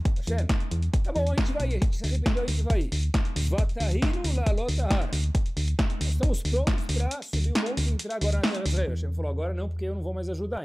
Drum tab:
HH |xxxxxxxxxxxxxxxx|xxoxxxoxxxoxxxox|xxoxxxoxxxoxxxox|xxoxxxoxxxoxxxox|
SD |----o-------o---|----o-------o---|----o-------o---|----o-------o---|
BD |o---o---o---o---|o---o---o---o---|o---o---o---o---|o---o---o---o---|

HH |xxoxxxoxxxoxoxox|----------------|
SD |----o-------o---|----------------|
BD |----------------|----------------|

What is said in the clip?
Hashem, tá bom, a gente vai ir, a gente se arrependeu, a gente vai ir. Vatahinu la lotahara. Nós estamos prontos para subir o monte e entrar agora na terra de Israel. Hashem falou, agora não, porque eu não vou mais ajudar,